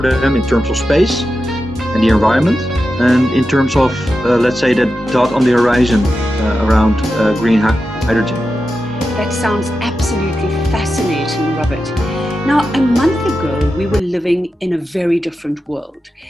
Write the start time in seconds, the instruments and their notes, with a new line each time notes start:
Already playing: string section F#3 A3 C#4 D#4, tonewheel organ F#3 C#4 D#4 A4, grand piano C#4 D#4 F#4 A4
0.11 fingered electric bass C#2, grand piano C#3 A#3 C#4 F4 G4, tonewheel organ F3 A#3 C#4 G#4, string section G#3 A#3 F4, kick, closed hi-hat
0.15 electric slide guitar C#5
0.20 grand piano G#4
0.43 closed hi-hat
0.77 electric slide guitar G#4, closed hi-hat
1.09 fingered electric bass F1, tonewheel organ B2 F3 C#4 G#4, string section B2 C#4, grand piano B3 C#4 F4 G#4, snare, closed hi-hat
1.44 closed hi-hat
1.48 electric slide guitar A#4
1.75 fingered electric bass F1, closed hi-hat
1.80 electric slide guitar C5
2.08 fingered electric bass F#1, tonewheel organ D#3 A#3 C#4 F#4, string section F#3 A#3 D#4, grand piano C#4 D#4 F#4 A#4, kick, closed hi-hat
2.42 closed hi-hat
2.47 electric slide guitar C#5
2.70 electric slide guitar C#5
2.75 electric slide guitar C5, kick, closed hi-hat
3.07 grand piano C#4 D#4 F#4 A#4, snare, closed hi-hat
3.13 electric slide guitar C#5
3.42 closed hi-hat
3.74 fingered electric bass G1, electric slide guitar A#4, kick, closed hi-hat
4.06 fingered electric bass G#1, grand piano G#2 C4 D#4 F#4 G#4, tonewheel organ D#3 G#3 C4 F#4, string section G#3 C4, kick, closed hi-hat
4.11 electric slide guitar C5
4.40 closed hi-hat
4.73 closed hi-hat
5.04 grand piano C4 D#4 F#4 A#4, snare
5.23 snare
5.40 snare
5.56 snare
5.71 fingered electric bass C2, snare
5.89 snare
6.03 fingered electric bass C#2, grand piano C#3 C#4 D#4 F4 A#4, tonewheel organ D#3 A#3 C#4 E4, kick, crash, tambourine
6.08 horn section G#3 D#4 F4 G#4, tonewheel organ F4
6.38 ride bell
6.43 horn section A#3 A#4
6.70 kick, ride bell, tambourine
6.75 horn section C#4 C#5
7.02 fingered electric bass G#1, grand piano C#4 D#4 F4 G#4, snare, ride bell, tambourine
7.07 horn section C4 C5
7.12 grand piano A#4
7.36 ride bell, tambourine
7.41 horn section A#3 A#4
7.69 kick, ride bell
7.74 horn section G#3 G#4
8.01 fingered electric bass A#1, grand piano A#2 B3 C#4 G#4 A#4, tonewheel organ G#3 D4 A4, kick, ride bell, tambourine
8.05 horn section F3 G#3 D4 F4, grand piano D4, tonewheel organ G#4
8.35 horn section F3 F4, ride bell
8.68 ride bell, tambourine
8.72 horn section G#3 G#4
8.99 fingered electric bass F2, grand piano A#3 B3 D4 G#4, horn section D4 G#4, snare, ride bell, tambourine
9.04 horn section B3 B4
9.33 ride bell, tambourine
9.66 ride bell
9.99 fingered electric bass D#2, grand piano D#3 C#4 D#4 F4 G4, tonewheel organ F3 C#4 D#4 F#4, horn section A#3 C#4 G4 A#4, kick, ride bell, tambourine
10.06 tonewheel organ G4
10.33 horn section G3 G4, ride bell
10.65 horn section C#4, kick, ride bell, tambourine
10.69 horn section G3 A#3 G4
10.97 fingered electric bass A#1, grand piano C#4 D#4 F4 A#4, snare, ride bell, tambourine
11.31 ride bell, tambourine
11.64 kick, ride bell
11.68 horn section F3 F4
11.96 fingered electric bass G#1, grand piano G#2 C4 F#4 G#4 A#4, tonewheel organ F#3 A#3 C4 G4, kick, ride bell, tambourine
12.00 horn section F#3 A#3 C4 F#4
12.05 tonewheel organ G#4
12.30 ride bell
12.63 horn section A#3 A#4, ride bell, tambourine
12.94 fingered electric bass F1, tonewheel organ C#3 F3 D#4 A4, grand piano D#4 F4 A4 C5, snare, ride bell, tambourine
13.00 horn section A3 C4 D#4 A4, grand piano C5
13.29 ride bell, tambourine
13.61 kick, ride bell
13.92 fingered electric bass A#1, grand piano A#2 C#4 G#4 A#4 C5, tonewheel organ A#3 C#4 G#4 A#4, kick, ride bell, tambourine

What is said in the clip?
them in terms of space and the environment and in terms of uh, let's say that dot on the horizon uh, around uh, green hydrogen That sounds absolutely fascinating, Robert. Now, a month ago, we were living in a very different world.